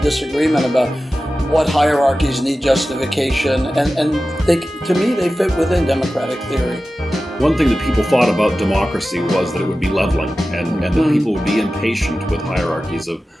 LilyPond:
<<
  \new Staff \with { instrumentName = "Tenor saxophone" } { \time 4/4 \key c \minor \tempo 4 = 110 g'8 bes'4. r2 | r2. r8 c''8 | aes'4 aes'4 f'8 g'8 aes'4 | bes'4 f'8 aes'4. c''8 bes'8~ |
bes'8 c''4. r2 | r2. r8 g'8 | }
  \new Staff \with { instrumentName = "Clean electric guitar" } { \time 4/4 \key c \minor r1 | r1 | r1 | r1 |
<bes ees' g'>8 r8 <bes ees' g'>8 <ees' g'>8 r4 <bes ees' g'>8 r8 | r4 <bes ees' g'>8 <ees' g'>8 r4 <bes ees' g'>8 r8 | }
  \new Staff \with { instrumentName = "Tonewheel organ" } { \time 4/4 \key c \minor r8. <bes d' ees' g'>4 r16 <bes d' ees' g'>4 r16 <bes d' ees' g'>8.~ | <bes d' ees' g'>16 r8 <bes d' ees' g'>4 r16 <bes d' ees' g'>4 r16 <bes d' ees' g'>8. | r8. <aes c' ees' g''>4 r16 <aes c' ees' g'>4 r16 <aes c' ees' g''>8.~ | <aes c' ees' g''>16 r8 <aes c' ees' g'>4 r16 <aes c' ees' g''>4 r16 <aes c' ees' g'>8. |
r8. <bes d' ees' g'>4 r16 <bes d' ees' g'>4 r16 <bes d' ees' g'>8.~ | <bes d' ees' g'>16 r8 <bes d' ees' g'>4 r16 <bes d' ees' g'>4 r16 <bes d' ees' g'>8. | }
  \new Staff \with { instrumentName = "Fingered electric bass" } { \clef bass \time 4/4 \key c \minor c,16 r8 c8. c8 r16 c,8. f,8 r16 f,16 | c8 r16 bes,,16 r8 g,8 r16 g,8 c8. e,8 | f,16 r8 f8. f8 r16 f,8. bes,8 r16 bes,16 | f8 r16 ees,16 r8 c,8 r16 c,8 f8. f,8 |
c,16 r8 c8. c8 r16 c,8. f,8 r16 f,16 | c8 r16 bes,,16 r8 g,8 r16 g,8 c8. aes,,8 | }
  \new DrumStaff \with { instrumentName = "Drums" } \drummode { \time 4/4 <hh bd>8 hh16 sn16 <hh sn tamb>8 hh8 <hh bd>8 <hh bd>16 sn16 <hh sn tamb>8 hh8 | <hh bd>8 hh16 sn16 <hh sn tamb>8 hh8 <hh bd>8 <hh bd>16 sn16 <hh bd sn tamb>8 hh8 | <hh bd>8 hh16 sn16 <hh sn tamb>8 hh8 <hh bd>8 <hh bd>16 sn16 <hh sn tamb>8 hh8 | <hh bd>8 hh8 <hh sn tamb>8 hh8 <hh bd>8 <hh bd>8 <hh sn tamb>8 hh8 |
<hh bd>8 hh8 <hh sn tamb>8 hh8 <hh bd>8 <hh bd>16 sn16 <hh sn tamb>8 hh8 | <hh bd>8 hh16 sn16 <hh sn tamb>8 hh8 <hh bd>8 <hh bd>16 sn16 <hh bd sn tamb>8 hh8 | }
>>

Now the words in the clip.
disagreement about what hierarchies need justification. And, and they, to me, they fit within democratic theory. One thing that people thought about democracy was that it would be leveling and, and that mm-hmm. people would be impatient with hierarchies of